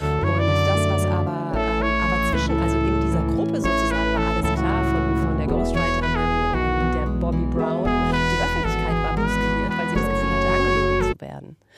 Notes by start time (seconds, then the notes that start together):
Already playing: D2 D3 F#3 A3 D4 E4 F#4 A4 E5
0.21 F#2 E4 C#5
0.39 D5
0.48 D3
0.73 A3 D4 F#4 A4 E5
1.01 F#3
1.27 D4
1.51 A1 A2 C#4 E4 A4
1.55 A4 E5
1.80 C#4 C#5
2.06 E3
2.32 C#2 E4 B4
2.49 A4
2.58 A2
2.85 A3
3.12 E3
3.38 C#4
3.62 A1 A2 C#4 E4 A4 C#5
3.66 E5
3.90 C#4 B4
4.17 E3 A4
4.43 C#2 E4 A4
4.57 F#4
4.69 A2
4.96 A3
5.22 E3
5.46 E1 E2 B3 F#4 G#4
5.50 D5
5.57 E5
5.75 E2 C#5
6.01 B3 B4
6.16 G#4
6.27 E3
6.54 B1 F#4
6.80 E2
7.06 G#3
7.32 E3
7.56 B3 F#4 G#4 E5
7.85 E1 E2 G#4
8.11 B3 B4
8.37 E3
8.64 G#1 F#4 A4
8.90 E2 G#4
9.16 G#3 B4
9.42 E3
9.69 B3 B4
9.93 F#1 F#2 A3 C#4 F#4 C5 C#5
10.04 C#5
10.22 C#4
10.48 F#3
10.75 A3
11.00 F#2 A4